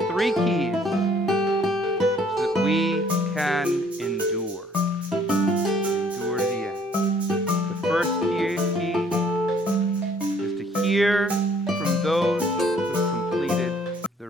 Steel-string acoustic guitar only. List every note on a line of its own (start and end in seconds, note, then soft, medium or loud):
0.00 0.19 A4 medium
0.19 0.38 G4 medium
0.36 0.71 F4 medium
0.73 0.84 E4 medium
0.85 0.92 G4 medium
0.92 1.29 F4 medium
1.28 1.62 G4 medium
1.63 2.00 G4 medium
2.00 2.18 B4 loud
2.18 2.37 A4 medium
2.37 2.55 G4 medium
2.55 2.94 B4 medium
5.12 5.17 E4 medium
5.29 5.48 D4 medium
5.47 5.65 F4 medium
5.65 6.37 G4 loud
6.38 7.07 G4 medium
7.30 7.35 G4 medium
7.47 7.83 A4 medium
7.83 8.02 B4 medium
8.02 8.21 A4 medium
8.22 8.40 A4 medium
8.38 8.43 D4 medium
8.56 8.75 E4 medium
8.75 8.94 F4 medium
8.94 8.99 A4 medium
9.11 9.50 A4 medium
11.69 11.86 D5 medium
11.86 12.21 C5 medium
12.22 12.40 B4 medium
12.42 12.59 A4 medium
12.59 12.77 C5 medium
12.78 12.95 B4 medium
12.95 13.31 A4 medium
13.32 13.48 C5 medium
13.49 13.87 C5 medium